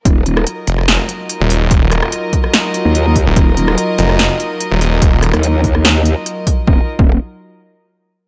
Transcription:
<<
  \new Staff \with { instrumentName = "String section" } { \time 4/4 \key ees \minor \tempo 4 = 145 <ges ees' f' bes' ees''>1~ | <ges ees' f' bes' ees''>1~ | <ges ees' f' bes' ees''>1~ | <ges ees' f' bes' ees''>1 |
<ges ees' f' bes' ees''>8 r2. r8 | }
  \new Staff \with { instrumentName = "Detuned saw bass" } { \clef bass \time 4/4 \key ees \minor r4. f,,8. r4 ees,,8.~ | ees,,8. r2. ees,,16 | r4. f,,8. r4 ees,,8.~ | ees,,8. r2. r16 |
r1 | }
  \new Staff \with { instrumentName = "Wobble bass" } { \clef bass \time 4/4 \key ees \minor ees,,8 ees,,8 r2. | r2 r8. ees,4 r16 | ees,,8 ees,,8 r2. | r8. ees,2 r4 r16 |
ees,,16 r8 ees,,8 r2 r8. | }
  \new DrumStaff \with { instrumentName = "Drums" } \drummode { \time 4/4 <hh bd>8 hh16 ss16 hh8 hh16 ss16 <hh sn>8 hh8 hh8 hho8 | <hh bd>8 <hh ss>16 ss16 hh8 <hh bd>16 ss16 <hh sn>8 hh8 hh8 <hho bd>8 | <hh bd>8 hh16 ss16 hh8 hh16 ss16 <hh sn>8 hh8 hh8 hho8 | <hh bd>8 <hh ss>16 <hh ss>16 hh8 <hho bd>16 ss16 <hh sn>8 hh8 hh8 <hho bd>8 |
bd8. bd16 r4 r4 r4 | }
>>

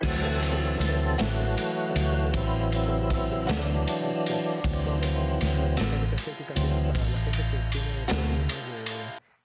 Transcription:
<<
  \new Staff \with { instrumentName = "Tonewheel organ" } { \time 12/8 \key d \mixolydian \tempo 4. = 52 <gis' a'>8 <c' a'>8 <c' a'>8 <a fis'>8 <a fis'>8 <a fis'>8 <c' e'>8 <c' e'>8 <c' e'>8 d'4.~ | d'8 r1 r4. | }
  \new Staff \with { instrumentName = "Tonewheel organ" } { \clef bass \time 12/8 \key d \mixolydian <e fis c'>1. | <e fis c'>4. r4 <e fis c'>8 r2. | }
  \new Staff \with { instrumentName = "Clean electric guitar" } { \time 12/8 \key d \mixolydian <d a c' fis'>8 r4 <d a c' fis'>8 r2 r8 <d a c' fis'>8 r4 | r4. <d a c' fis'>8 r2 r8 <d a c' fis'>8 r4 | }
  \new Staff \with { instrumentName = "Fingered electric bass" } { \clef bass \time 12/8 \key d \mixolydian d,4 d,8 a,,8 r8 d,8 a,,4. d,8 r4 | d,4 d,8 a,,8 r8 d,8 a,,4. d,8 r4 | }
  \new DrumStaff \with { instrumentName = "Drums" } \drummode { \time 12/8 <cymc bd>8 cymr8 <cymr sn>8 <cymr sn>8 cymr8 cymr8 <bd cymr>8 cymr8 <bd cymr>8 <cymr sn>8 cymr8 cymr8 | <bd cymr>8 cymr8 <cymr sn>8 <cymr sn>8 cymr8 cymr8 <bd cymr>8 cymr8 cymr8 <cymr sn>8 cymr8 cymr8 | }
>>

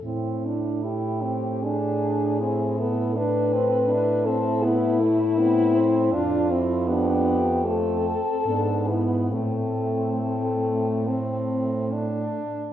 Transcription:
<<
  \new Staff \with { instrumentName = "French horn" } { \time 4/4 \key a \minor \tempo 4 = 76 e'4 g'4 gis'4. a'8 | b'4. a'8 e'2 | f'8 r8 g'4 a'4. e'8 | c'2. r4 | }
  \new Staff \with { instrumentName = "French horn" } { \time 4/4 \key a \minor c'8 d'8 e'8 c'8 d'4 e'8 e'8 | d'8 c'8 e'2 c'4 | d'8 e'8 d'8 r8 c'4 b4 | a2.~ a8 r8 | }
  \new Staff \with { instrumentName = "French horn" } { \time 4/4 \key a \minor r2 d'4 c'8 b8 | d'8 c'8 d'8 c'8 b8 a8 b8 c'8 | d'8 c'8 b4 a8 r8 d'8 b8 | a4 a4 c'4 d'4 | }
  \new Staff \with { instrumentName = "French horn" } { \clef bass \time 4/4 \key a \minor a,1~ | a,1 | f,2~ f,8 r8 gis,4 | a,2.~ a,8 r8 | }
>>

